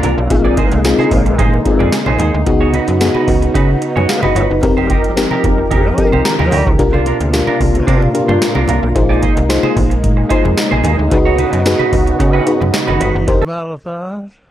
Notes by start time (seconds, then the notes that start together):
Already playing: C3 A#3 D4 F4
0.03 C2 D4 F4 A#4, closed hi-hat, low conga
0.18 B1, muted clean electric guitar stroke
0.30 A#1 G#3 C4 D#4 F4 G#4, muted clean electric guitar stroke, kick, closed hi-hat
0.45 D#4 G#4 D5, muted conga
0.57 D#4 G#4 C5, kick, closed hi-hat, high conga
0.72 C2, muted clean electric guitar stroke, closed hi-hat
0.84 C4 D#4 F4 G#4, muted clean electric guitar stroke, snare, closed hi-hat, muted conga
0.98 D#4 G#4 C5, high conga
1.11 A#1, muted clean electric guitar stroke, kick, open hi-hat, low conga
1.26 muted clean electric guitar stroke, closed hi-hat
1.38 A#2 D#4 G#4 C5, kick, closed hi-hat
1.53 muted clean electric guitar stroke, muted conga
1.65 C4 D#4 F4 G#4, muted clean electric guitar stroke, kick, closed hi-hat
1.79 F2 D#4 G#4 D5, high conga
1.92 muted clean electric guitar stroke, snare, closed hi-hat, muted conga
2.06 A#1 D#4 G#4 C5, muted conga, high conga
2.19 D#2 D#4 G#4 C5, closed hi-hat, low conga
2.33 D2, muted clean electric guitar stroke
2.46 C#2 C#3 B3 D#4 F#4 G#4, muted clean electric guitar stroke, kick, closed hi-hat, muted conga
2.61 D#4 F#4 C#5
2.73 D#4 F#4 B4, closed hi-hat, high conga
2.87 F#2, muted clean electric guitar stroke, closed hi-hat
3.00 B3 D#4 F#4 G#4, muted clean electric guitar stroke, snare, closed hi-hat, muted conga
3.14 D#4 F#4 B4, high conga
3.28 C#2, muted clean electric guitar stroke, kick, open hi-hat, low conga
3.42 muted clean electric guitar stroke, closed hi-hat
3.54 C#3 D#4 F#4 B4, kick, closed hi-hat
3.69 muted clean electric guitar stroke
3.82 muted clean electric guitar stroke, closed hi-hat
3.96 F#2 D#4 F#4 B4 C#5 G#5, high conga
4.09 G#4 F5, muted clean electric guitar stroke, snare, closed hi-hat, muted conga
4.23 F#1 D#4 F#4 B4 D#5, muted conga, high conga
4.35 G1 D#4 F4 F#4 B4 C#5, closed hi-hat, low conga
4.50 F#1 D#4 B4, muted clean electric guitar stroke
4.63 F1 F3 C4 D#4 G4 A#4, muted clean electric guitar stroke, kick, closed hi-hat, low conga
4.77 D#4 G4 C5, muted conga
4.90 D#4 G4 A#4, kick, closed hi-hat, high conga
5.04 G1, muted clean electric guitar stroke, closed hi-hat
5.16 C4 D#4 G4 A#4, muted clean electric guitar stroke, snare, closed hi-hat, muted conga
5.31 D#4 G4 A#4, high conga
5.44 F1, muted clean electric guitar stroke, kick, closed hi-hat, low conga
5.58 muted clean electric guitar stroke
5.71 F2 D#4 G4 A#4, kick, closed hi-hat, muted conga
5.85 muted clean electric guitar stroke
5.98 C4 D#4 G4 A4, muted clean electric guitar stroke, kick, closed hi-hat
6.05 A#4
6.12 C2 D#4 G4 C5, high conga
6.25 A#5, muted clean electric guitar stroke, snare, closed hi-hat, muted conga
6.39 D#2 D#4 G4 A#4, muted conga, high conga
6.51 D2 D#4 G4 A#4, open hi-hat, low conga
6.66 C#2, muted clean electric guitar stroke, kick
6.79 C2 C3 A#3 D4 F4 G4 A#4, muted clean electric guitar stroke, kick, closed hi-hat, muted conga
6.93 D4 F4 C5, muted conga
7.06 D4 F4 A#4, closed hi-hat, high conga
7.20 D2, muted clean electric guitar stroke, closed hi-hat
7.33 D4 F4 G4 A#4, muted clean electric guitar stroke, snare, closed hi-hat, muted conga
7.47 D4 F4 A#4, high conga
7.60 C2, muted clean electric guitar stroke, kick, open hi-hat, low conga
7.75 muted clean electric guitar stroke, closed hi-hat
7.87 C3 D4 F4 A#4, kick, closed hi-hat
8.02 muted clean electric guitar stroke, muted conga
8.14 D4 F4 G4 A#4, muted clean electric guitar stroke, closed hi-hat
8.28 G2 D4 F4 C5, high conga
8.41 muted clean electric guitar stroke, snare, closed hi-hat
8.55 C2 D4 F4 A#4, muted conga, high conga
8.68 C2 D4 F4 A#4, closed hi-hat, low conga
8.82 B1, muted clean electric guitar stroke
8.95 A#1 G#3 D#4 F4 G#4 C5, muted clean electric guitar stroke, kick, closed hi-hat, muted conga
9.09 D#4 G#4 D5
9.22 D#4 G#4 C5, kick, closed hi-hat, high conga
9.36 C2, muted clean electric guitar stroke, closed hi-hat
9.49 D#4 F4 G#4 C5, muted clean electric guitar stroke, snare, closed hi-hat
9.63 D#4 G#4 C5, muted conga, high conga
9.76 A#1, muted clean electric guitar stroke, kick, open hi-hat, low conga
9.90 muted clean electric guitar stroke, closed hi-hat
10.04 A#2, kick, closed hi-hat, muted conga
10.17 muted clean electric guitar stroke
10.29 D#4 F4 G#4 C5, kick, closed hi-hat
10.44 F2, muted clean electric guitar stroke, high conga
10.57 muted clean electric guitar stroke, snare, closed hi-hat, muted conga
10.71 A#1 D#4 G#4 C5, high conga
10.84 D#2 D#4 G#4 C5, closed hi-hat, low conga
10.99 D2, muted clean electric guitar stroke
11.11 C#2 C#3 B3 D#4 F#4 G#4 B4, muted clean electric guitar stroke, kick, closed hi-hat
11.25 D#4 F#4 C#5
11.38 D#4 F#4 B4, closed hi-hat, high conga
11.52 F#2, muted clean electric guitar stroke, closed hi-hat
11.65 D#4 F#4 G#4 B4, muted clean electric guitar stroke, snare, closed hi-hat
11.79 D#4 F#4 B4, high conga
11.92 C#2, muted clean electric guitar stroke, kick, open hi-hat, low conga
12.07 muted clean electric guitar stroke, closed hi-hat
12.19 C#3, muted clean electric guitar stroke, kick, closed hi-hat, muted conga
12.33 D#4 F#4 B4
12.47 D#4 F#4 G#4 B4, muted clean electric guitar stroke, closed hi-hat
12.61 F#2, muted clean electric guitar stroke, high conga
12.73 muted clean electric guitar stroke, snare, closed hi-hat, muted conga
12.87 F#1 D#4 F#4 B4, muted conga, high conga
13.00 G1 D#4 F#4 B4, closed hi-hat, low conga
13.14 F#1, muted clean electric guitar stroke
13.27 F1 F3 D#4 G4 A#4 C5, muted clean electric guitar stroke, kick, closed hi-hat
13.42 A4